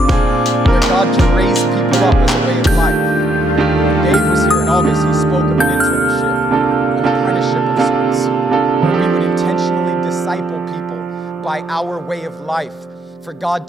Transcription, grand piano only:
0.00 0.09 C4 medium
0.00 0.10 D4 medium
0.00 0.12 G4 medium
0.00 0.11 C5 medium
0.08 0.54 A#2 loud
0.08 0.55 C4 medium
0.08 0.55 D4 medium
0.08 0.55 F4 loud
0.08 0.56 G#4 loud
0.65 1.09 A#2 medium
0.65 1.10 C4 medium
0.65 1.10 D4 medium
0.65 1.10 F4 medium
0.65 1.11 A#4 loud
1.18 1.79 A#2 loud
1.18 1.80 C4 medium
1.18 1.80 D4 medium
1.18 1.80 F4 medium
1.18 1.81 A#4 loud
1.91 2.52 A#2 loud
1.91 2.53 C4 medium
1.91 2.53 D4 medium
1.91 2.54 F4 medium
1.91 2.00 G4 medium
2.01 2.57 G#4 loud
2.65 3.39 D#3 medium
2.65 3.40 A3 medium
2.65 3.40 D4 medium
2.65 3.41 F4 medium
2.65 3.41 G4 loud
3.58 4.02 D#3 medium
3.58 4.02 A3 medium
3.58 4.03 D4 medium
3.58 4.03 F4 medium
3.58 4.03 G4 loud
4.11 4.72 D#3 medium
4.11 4.72 A3 medium
4.11 4.73 D4 medium
4.11 4.73 F4 medium
4.11 4.73 G4 medium
4.84 5.58 D#3 medium
4.84 5.58 A3 medium
4.84 5.57 D4 medium
4.84 5.58 F4 medium
4.84 5.59 G4 medium
5.57 6.32 C3 medium
5.57 6.33 A#3 medium
5.57 6.33 D4 medium
5.57 6.33 F4 medium
5.57 6.34 A4 medium
6.50 6.95 C3 medium
6.50 6.95 A#3 medium
6.50 6.95 D4 medium
6.50 6.96 F4 medium
6.50 6.96 A4 medium
7.04 7.65 C3 loud
7.04 7.65 A#3 medium
7.04 7.65 D4 medium
7.04 7.66 F4 medium
7.04 7.66 A4 loud
7.77 8.38 C3 medium
7.77 8.38 A#3 medium
7.77 8.39 D4 medium
7.77 8.39 F4 medium
7.77 8.39 A4 loud
8.50 8.81 C3 medium
8.50 8.81 A#3 medium
8.50 8.81 D4 medium
8.50 8.82 F4 medium
8.50 8.82 A4 loud
8.82 12.57 F3 medium
8.82 12.60 C4 medium
8.88 12.63 D4 medium
8.88 12.66 G4 medium
8.94 12.69 A4 medium

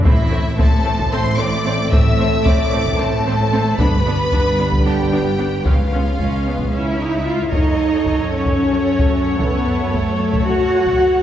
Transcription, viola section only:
0.05 0.14 A3 medium
0.05 0.13 C4 medium
0.31 0.40 A3 medium
0.31 0.39 C4 medium
0.58 0.66 A3 medium
0.58 0.66 C4 medium
0.85 0.93 A3 soft
0.85 0.93 C4 soft
1.12 1.20 A3 medium
1.12 1.20 C4 medium
1.38 1.46 A3 medium
1.38 1.46 C4 medium
1.65 1.73 A3 medium
1.65 1.73 C4 medium
1.92 2.00 A3 medium
1.92 2.00 C4 medium
2.19 2.27 A3 medium
2.19 2.27 C4 medium
2.46 2.54 A3 medium
2.46 2.54 C4 medium
2.73 2.81 A3 soft
2.73 2.81 C4 soft
2.99 3.07 A3 medium
2.99 3.07 C4 medium
3.26 3.34 A3 medium
3.26 3.34 C4 medium
3.53 3.61 A3 medium
3.53 3.61 C4 medium
3.79 3.88 B3 medium
3.79 3.87 D4 medium
4.06 4.14 B3 medium
4.06 4.14 D4 soft
4.32 4.40 B3 soft
4.32 4.40 D4 soft
4.59 4.67 B3 soft
4.59 4.67 D4 soft
4.86 4.94 B3 soft
4.86 4.94 D4 soft
5.12 5.20 B3 soft
5.12 5.20 D4 soft
5.39 5.47 B3 soft
5.39 5.47 D4 soft
5.65 5.73 B3 soft
5.65 5.73 C#4 soft
5.92 6.00 B3 soft
5.92 6.00 C#4 soft
6.18 6.43 C#4 soft
6.46 6.72 B3 soft
6.72 6.98 C#4 soft
6.99 7.26 D#4 medium
7.26 7.52 F4 soft
7.52 11.22 A4 soft
7.52 11.22 C#5 soft

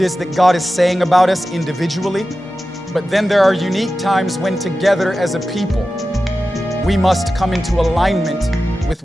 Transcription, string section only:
0.00 5.66 D#3 medium
0.00 1.13 A#3 medium
0.00 3.40 A#4 medium
1.17 5.66 B2 medium
3.44 5.68 G#4 medium
5.70 8.92 D#3 medium
5.70 8.92 A#3 medium
5.70 7.94 G#4 medium
7.97 8.92 A#4 medium

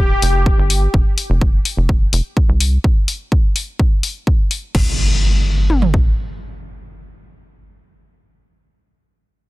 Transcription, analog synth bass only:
0.00 0.16 D#1 medium
0.22 0.52 F1 loud
0.58 0.88 G1 loud
0.94 1.02 F1 loud
1.30 1.59 F1 medium
1.77 2.07 F1 medium
2.13 2.21 F1 loud
2.49 2.78 C2 medium
4.75 6.14 G1 medium

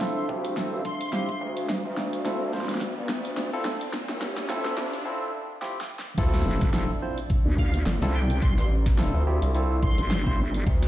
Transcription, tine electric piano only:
0.01 0.25 C4 medium
0.01 0.25 E4 medium
0.01 0.25 F4 medium
0.01 0.25 A4 medium
0.29 0.54 C4 medium
0.29 0.54 E4 medium
0.29 0.54 F4 medium
0.29 0.54 G4 medium
0.57 0.81 C4 medium
0.57 0.81 E4 medium
0.57 0.81 F4 medium
0.57 0.81 A4 medium
1.13 1.29 C4 medium
1.13 1.29 E4 medium
1.13 1.29 F4 medium
1.13 1.29 G4 medium
2.25 2.42 C4 medium
2.25 2.42 E4 medium
2.25 2.41 F4 medium
2.25 2.42 A4 medium
2.53 2.70 C4 medium
2.53 2.70 E4 medium
2.53 2.69 F4 medium
2.53 2.70 C5 medium
3.53 3.66 C4 medium
3.53 3.66 E4 medium
3.53 3.66 F4 medium
3.53 3.66 A4 loud
4.49 4.73 C4 medium
4.49 4.73 E4 medium
4.49 4.73 F4 medium
4.49 4.73 A4 loud
4.77 5.03 C4 medium
4.77 5.03 E4 medium
4.77 5.03 F4 medium
4.77 5.03 G4 medium
5.05 5.29 C4 medium
5.05 5.29 E4 medium
5.05 5.29 F4 medium
5.05 5.29 A4 medium
5.61 5.78 C4 medium
5.61 5.78 E4 medium
5.61 5.78 F4 medium
5.61 5.78 G4 medium
6.18 6.69 C4 loud
6.18 6.69 E4 medium
6.18 6.69 F4 medium
6.18 6.69 A4 loud
6.74 6.90 C4 medium
6.74 6.90 E4 medium
6.74 6.90 F4 medium
6.74 6.90 A4 medium
7.02 7.18 C4 medium
7.02 7.18 E4 medium
7.02 7.18 F4 medium
7.02 7.18 C5 medium
8.02 8.15 C4 medium
8.02 8.15 E4 medium
8.02 8.15 F4 medium
8.02 8.15 A4 loud
8.99 9.22 C4 medium
8.99 9.22 E4 medium
8.99 9.22 F4 medium
8.99 9.22 A4 loud
9.27 9.52 C4 medium
9.27 9.52 E4 medium
9.27 9.52 F4 medium
9.27 9.52 G4 medium
9.55 9.78 C4 medium
9.55 9.78 E4 medium
9.55 9.78 F4 medium
9.55 9.78 A4 medium
10.27 10.39 C4 medium
10.27 10.39 E4 medium
10.27 10.39 F4 medium
10.27 10.39 C5 medium

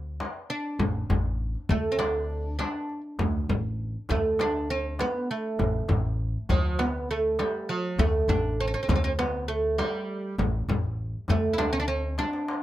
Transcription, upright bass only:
0.00 0.21 D2 medium
0.79 1.02 A1 medium
1.10 1.55 A1 medium
1.69 2.60 D2 medium
3.19 3.42 D2 medium
3.49 3.95 A1 medium
4.09 5.01 D2 medium
5.59 5.82 A1 medium
5.89 6.35 A1 medium
6.49 7.40 D2 medium
7.98 8.21 D2 medium
8.28 8.74 A1 medium
8.88 9.80 D2 medium
10.38 10.61 A1 medium
10.69 11.14 A1 medium
11.28 12.20 D2 medium

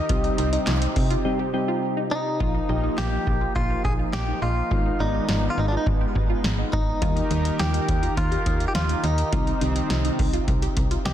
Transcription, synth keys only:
0.10 0.78 G3 medium
0.10 0.78 C4 medium
0.10 0.78 D#4 medium
0.10 0.78 G4 medium
1.25 1.42 G3 medium
1.25 1.42 C4 medium
1.25 1.42 D#4 medium
1.25 1.42 G4 loud
1.54 2.05 G3 medium
1.54 2.05 C4 medium
1.54 2.05 D#4 medium
1.54 2.05 G4 medium
2.40 2.57 F3 medium
2.40 2.57 A#3 medium
2.40 2.57 D#4 medium
2.40 2.57 F4 medium
2.69 3.37 F3 medium
2.69 3.37 A#3 medium
2.69 3.37 D#4 medium
2.69 3.37 G4 medium
4.71 4.88 D#3 medium
4.71 4.88 G#3 medium
4.71 4.88 B3 medium
4.71 4.88 D#4 medium
5.00 5.68 D#3 medium
5.00 5.68 G#3 medium
5.00 5.68 B3 medium
5.00 5.68 D5 medium
7.02 7.19 D#3 medium
7.02 7.19 G3 medium
7.02 7.19 A#3 medium
7.02 7.19 D#4 medium
7.31 7.99 D#3 medium
7.31 7.99 G3 medium
7.31 7.99 A#3 medium
7.31 7.99 D#4 medium
9.32 9.50 D#3 medium
9.32 9.50 G3 medium
9.32 9.50 C4 medium
9.32 9.49 D#4 medium
9.61 10.29 D#3 medium
9.61 10.29 G3 medium
9.61 10.29 C4 medium
9.61 10.29 D#4 medium
11.06 11.13 D#5 medium

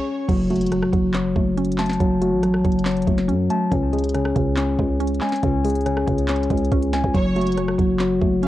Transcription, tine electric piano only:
0.00 0.29 C#4 medium
0.29 0.70 F#3 medium
0.50 1.79 F#4 medium
0.72 1.13 F#3 medium
1.14 1.99 F#3 medium
1.79 3.07 A5 medium
2.00 2.42 F#3 medium
2.22 3.50 F#4 medium
2.43 2.85 F#3 medium
2.86 3.72 F#3 medium
3.50 3.72 A5 medium
3.71 4.13 C#4 medium
3.93 5.22 G#4 medium
4.14 4.56 C#4 medium
4.57 5.42 C#4 medium
5.22 6.50 G#5 medium
5.43 5.85 C#4 medium
5.65 6.93 G#4 medium
5.86 6.28 C#4 medium
6.29 7.15 C#4 medium
6.93 7.15 G#5 medium
7.14 7.56 F#3 medium
7.36 8.47 F#4 medium
7.57 7.99 F#3 medium
8.00 8.47 F#3 medium

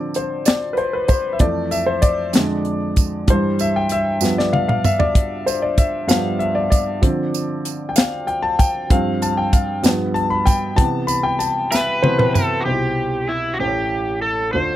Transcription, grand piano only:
0.00 1.36 D3 soft
0.00 1.37 F3 soft
0.00 1.37 C4 medium
0.00 0.19 D5 medium
0.16 0.48 C5 medium
0.46 0.72 D5 medium
0.73 0.78 B4 medium
0.78 0.83 C5 medium
0.93 1.08 B4 medium
1.09 1.34 C5 medium
1.33 1.40 E5 medium
1.39 1.81 F2 soft
1.39 1.82 E3 soft
1.39 1.82 A3 medium
1.39 1.69 D5 medium
1.71 1.88 E5 medium
1.86 2.03 C5 medium
2.02 2.92 D5 loud
2.33 2.75 F2 soft
2.33 2.75 D3 soft
2.33 2.76 G#3 medium
3.27 4.17 G2 medium
3.27 4.18 E3 soft
3.27 4.18 G3 medium
3.27 3.61 C5 medium
3.61 3.76 E5 medium
3.76 3.92 G5 medium
3.92 4.39 E5 medium
4.21 6.05 G2 soft
4.21 6.05 F3 soft
4.21 6.06 B3 medium
4.38 4.54 D5 medium
4.53 4.67 F5 medium
4.68 4.85 F5 medium
4.85 5.01 E5 medium
4.99 5.43 D5 loud
5.46 5.63 C5 medium
5.62 5.77 D5 medium
5.78 6.10 E5 medium
6.07 6.98 G2 soft
6.07 6.98 F3 soft
6.07 6.99 B3 medium
6.07 6.41 F5 medium
6.39 6.54 E5 medium
6.55 6.69 D5 medium
6.70 7.30 D5 medium
7.02 7.44 D3 soft
7.02 7.44 F3 soft
7.02 7.44 C4 medium
7.89 7.96 G5 medium
7.96 8.29 F5 medium
8.27 8.32 G5 medium
8.43 8.48 A5 medium
8.59 8.91 G5 medium
8.90 9.80 G2 medium
8.90 9.80 F3 soft
8.90 9.81 C4 medium
8.90 9.23 F5 medium
9.22 9.27 A5 medium
9.37 9.53 G5 medium
9.53 9.82 F5 medium
9.83 10.73 G2 medium
9.83 10.74 F3 soft
9.83 10.74 B3 medium
10.14 10.31 A5 medium
10.30 10.47 B5 medium
10.46 10.78 G5 medium
10.76 12.01 C3 medium
10.76 12.02 E3 soft
10.76 12.02 B3 medium
10.76 11.06 A5 loud
11.07 11.12 B5 loud
11.23 11.40 G5 medium
11.39 11.72 A5 medium
11.71 12.04 E5 medium
12.03 12.31 C3 soft
12.03 12.32 E3 soft
12.03 12.32 B3 medium
12.03 12.19 C5 medium
12.19 12.63 B4 medium
12.65 13.56 C2 soft
12.65 13.43 B2 soft
12.65 13.56 C3 soft
12.65 12.73 D#4 soft
12.65 13.43 G4 soft
12.65 13.43 C5 medium
12.72 13.46 E4 soft
13.59 14.51 A1 soft
13.59 14.50 A2 soft
13.59 14.37 A3 soft
13.59 14.37 E4 soft
13.59 14.37 G4 soft
13.59 13.67 C5 soft
13.67 14.41 C#5 soft
14.54 14.76 D2 soft
14.54 14.76 D3 soft
14.54 14.76 A3 soft
14.54 14.76 D4 soft
14.54 14.76 F4 soft
14.54 14.76 C5 medium

